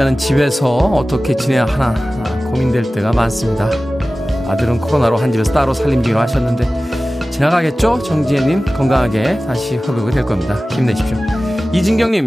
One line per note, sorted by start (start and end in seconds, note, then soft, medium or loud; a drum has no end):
0.00 0.39 C#2 medium
0.00 1.38 F#3 medium
0.00 0.51 C#4 medium
0.00 0.74 E4 medium
0.00 0.86 E4 medium
0.00 0.75 G#4 medium
0.00 0.76 A4 medium
0.00 0.76 C#5 medium
0.00 0.23 E5 loud
0.06 shaker medium
0.21 2.58 A4 medium
0.21 0.63 B4 medium
0.21 closed hi-hat medium
0.21 tambourine medium
0.21 shaker medium
0.36 shaker medium
0.50 0.86 C#4 medium
0.50 closed hi-hat medium
0.50 tambourine soft
0.50 shaker soft
0.65 tambourine soft
0.65 shaker soft
0.77 1.27 B1 loud
0.77 3.13 B2 medium
0.77 3.07 D#4 medium
0.77 3.08 F#4 medium
0.77 3.09 A4 medium
0.77 kick loud
0.77 closed hi-hat medium
0.77 tambourine soft
0.77 shaker medium
0.82 3.10 C#5 medium
0.95 shaker medium
1.09 1.67 A3 medium
1.09 1.27 A4 medium
1.09 closed hi-hat medium
1.09 tambourine soft
1.09 shaker medium
1.24 1.70 C#5 loud
1.24 tambourine soft
1.24 shaker medium
1.37 1.61 B2 loud
1.37 1.96 F#3 medium
1.37 cross-stick loud
1.37 closed hi-hat medium
1.37 tambourine medium
1.37 shaker medium
1.53 shaker soft
1.67 1.91 C#2 loud
1.67 2.26 A3 medium
1.67 1.97 D#5 loud
1.67 kick medium
1.67 cross-stick loud
1.67 closed hi-hat medium
1.67 tambourine soft
1.67 shaker soft
1.82 tambourine soft
1.82 shaker medium
1.96 2.20 B1 medium
1.96 2.83 F#3 medium
1.96 2.52 F#5 loud
1.96 kick medium
1.96 closed hi-hat medium
1.96 tambourine medium
1.96 shaker medium
2.11 tambourine soft
2.11 shaker medium
2.25 2.72 D#2 medium
2.25 3.71 A3 medium
2.25 cross-stick medium
2.25 closed hi-hat medium
2.25 tambourine medium
2.25 shaker medium
2.40 shaker soft
2.55 3.19 D#4 medium
2.55 2.96 B4 medium
2.55 closed hi-hat medium
2.55 tambourine medium
2.55 shaker medium
2.69 shaker medium
2.84 3.13 F#3 medium
2.84 closed hi-hat soft
2.84 tambourine soft
2.84 shaker medium
2.99 tambourine soft
2.99 shaker soft
3.10 3.36 F#1 loud
3.10 5.46 F#3 medium
3.10 5.11 E4 medium
3.10 5.12 G#4 medium
3.10 5.13 A4 medium
3.10 kick loud
3.10 closed hi-hat medium
3.10 tambourine soft
3.10 shaker medium
3.15 5.14 C#5 medium
3.28 shaker medium
3.41 3.65 F#1 loud
3.41 4.00 E4 medium
3.41 3.62 A4 medium
3.41 closed hi-hat soft
3.41 tambourine medium
3.41 shaker soft
3.56 shaker medium
3.61 4.04 C#5 loud
3.71 4.02 C#2 loud
3.71 4.30 C#4 medium
3.71 cross-stick loud
3.71 closed hi-hat medium
3.71 tambourine medium
3.71 shaker medium
3.85 shaker soft
4.00 4.47 F#1 loud
4.00 4.58 E4 medium
4.00 4.34 D#5 loud
4.00 kick loud
4.00 cross-stick loud
4.00 closed hi-hat medium
4.00 tambourine soft
4.00 shaker soft
4.15 tambourine soft
4.15 shaker medium
4.29 5.17 C#4 medium
4.29 4.85 E5 loud
4.29 kick medium
4.29 closed hi-hat medium
4.29 tambourine medium
4.29 shaker medium
4.44 tambourine soft
4.44 shaker medium
4.59 5.05 E2 loud
4.59 5.75 E4 medium
4.59 cross-stick medium
4.59 closed hi-hat medium
4.59 tambourine soft
4.59 shaker medium
4.73 shaker soft
4.84 4.94 C#5 medium
4.88 5.52 A4 medium
4.88 closed hi-hat medium
4.88 tambourine medium
4.88 shaker medium
4.92 5.34 B4 medium
5.03 shaker medium
5.15 6.04 C#4 medium
5.15 5.42 E4 medium
5.15 5.43 G#4 soft
5.15 5.46 A4 soft
5.15 5.47 C#5 medium
5.15 closed hi-hat medium
5.15 tambourine soft
5.15 shaker medium
5.32 shaker medium
5.43 6.06 C#2 loud
5.43 7.79 C#3 medium
5.43 6.87 E4 medium
5.43 6.88 G#4 medium
5.43 6.89 B4 medium
5.43 kick loud
5.43 closed hi-hat medium
5.43 tambourine soft
5.43 shaker medium
5.48 6.90 E5 medium
5.60 shaker medium
5.74 6.33 E4 medium
5.74 5.93 A4 loud
5.74 closed hi-hat medium
5.74 tambourine soft
5.74 shaker medium
5.90 6.07 C#5 loud
5.90 tambourine soft
5.90 shaker medium
6.04 6.35 C#3 loud
6.04 6.62 B3 medium
6.04 6.62 E5 loud
6.04 cross-stick loud
6.04 closed hi-hat medium
6.04 tambourine medium
6.04 shaker medium
6.18 shaker soft
6.33 6.57 B2 medium
6.33 6.91 E4 medium
6.33 kick medium
6.33 cross-stick medium
6.33 closed hi-hat soft
6.33 tambourine soft
6.33 shaker soft
6.48 shaker medium
6.62 6.86 C#2 medium
6.62 7.49 B3 medium
6.62 7.17 E5 loud
6.62 kick medium
6.62 closed hi-hat medium
6.62 tambourine medium
6.62 shaker medium
6.78 shaker medium
6.91 7.39 B1 medium
6.91 7.75 E4 soft
6.91 8.08 E4 medium
6.91 7.77 G#4 soft
6.91 7.79 B4 soft
6.91 7.80 D#5 medium
6.91 cross-stick medium
6.91 closed hi-hat medium
6.91 tambourine soft
6.91 shaker medium
7.06 shaker medium
7.21 7.85 G#4 medium
7.21 cross-stick medium
7.21 closed hi-hat medium
7.21 tambourine medium
7.21 shaker medium
7.36 shaker soft
7.50 7.85 B3 medium
7.50 closed hi-hat medium
7.50 tambourine soft
7.50 shaker soft
7.65 tambourine soft
7.65 shaker soft
7.77 8.03 F#1 loud
7.77 10.71 F#3 medium
7.77 10.07 E4 medium
7.77 10.08 G#4 medium
7.77 10.09 A4 medium
7.77 kick loud
7.77 closed hi-hat medium
7.77 tambourine soft
7.77 shaker medium
7.81 8.21 C#5 medium
7.81 10.10 C#5 medium
7.94 shaker medium
8.07 8.32 F#1 loud
8.07 8.66 E4 medium
8.07 closed hi-hat medium
8.07 tambourine soft
8.07 shaker medium
8.22 8.40 D#5 loud
8.22 shaker medium
8.37 8.61 C#2 loud
8.37 8.95 C#4 medium
8.37 8.85 E5 loud
8.37 cross-stick loud
8.37 closed hi-hat medium
8.37 tambourine medium
8.37 shaker medium
8.52 shaker soft
8.67 8.90 F#1 medium
8.67 9.24 E4 medium
8.67 kick loud
8.67 cross-stick medium
8.67 closed hi-hat soft
8.67 tambourine soft
8.67 shaker medium
8.81 8.99 F#5 loud
8.81 tambourine soft
8.81 shaker medium
8.95 9.19 F#2 medium
8.95 9.82 C#4 medium
8.95 9.84 C#5 medium
8.95 kick medium
8.95 closed hi-hat medium
8.95 tambourine medium
8.95 shaker medium
9.11 tambourine soft
9.11 shaker medium
9.25 9.72 C#2 medium
9.25 10.18 E4 medium
9.25 cross-stick medium
9.25 closed hi-hat medium
9.25 tambourine soft
9.25 shaker medium
9.39 shaker soft
9.54 10.45 A4 medium
9.54 closed hi-hat medium
9.54 tambourine medium
9.54 shaker medium
9.69 shaker medium
9.83 10.18 C#4 medium
9.83 closed hi-hat medium
9.83 tambourine soft
9.83 shaker medium
9.98 tambourine soft
9.98 shaker soft
10.10 10.59 B1 loud
10.10 12.09 B2 medium
10.10 11.83 D#4 medium
10.10 11.83 F#4 medium
10.10 11.84 A4 medium
10.10 kick medium
10.10 closed hi-hat medium
10.10 tambourine soft
10.10 shaker medium
10.15 11.85 C#5 medium
10.15 10.62 D#5 medium
10.27 shaker medium
10.41 11.00 D#4 medium
10.41 closed hi-hat medium
10.41 tambourine soft
10.41 shaker medium
10.56 shaker medium
10.60 10.77 E5 medium
10.70 10.94 B2 loud
10.70 11.29 A3 medium
10.70 cross-stick loud
10.70 closed hi-hat medium
10.70 tambourine medium
10.70 shaker medium
10.76 11.17 F#5 loud
10.85 shaker medium
10.99 11.23 C#2 loud
10.99 11.15 C#4 medium
10.99 kick loud
10.99 cross-stick loud
10.99 closed hi-hat soft
10.99 tambourine soft
10.99 shaker soft
11.14 11.57 D#4 medium
11.14 tambourine soft
11.14 shaker medium
11.18 11.34 G#5 loud
11.28 11.52 B1 loud
11.28 12.09 A3 medium
11.28 kick medium
11.28 closed hi-hat medium
11.28 tambourine medium
11.28 shaker medium
11.33 12.09 D#5 medium
11.44 tambourine soft
11.44 shaker medium
11.58 12.05 D#2 loud
11.58 12.09 D#4 medium
11.58 cross-stick medium
11.58 closed hi-hat medium
11.58 tambourine soft
11.58 shaker medium
11.72 shaker medium
11.86 12.09 D#4 medium
11.86 12.09 F#4 soft
11.86 12.09 F#4 medium
11.86 12.09 A4 soft
11.86 12.09 C#5 medium
11.86 closed hi-hat medium
11.86 tambourine medium
11.86 shaker medium
12.02 shaker medium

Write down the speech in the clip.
않은 집에서 어떻게 지내야 하나 아, 고민될 때가 많습니다. 아, 아들은 코로나로 한 집에서 따로 살림 중이라고 하셨는데 지나가겠죠? 정지혜님 건강하게 다시 회복이 될 겁니다. 힘내십시오. 이진경님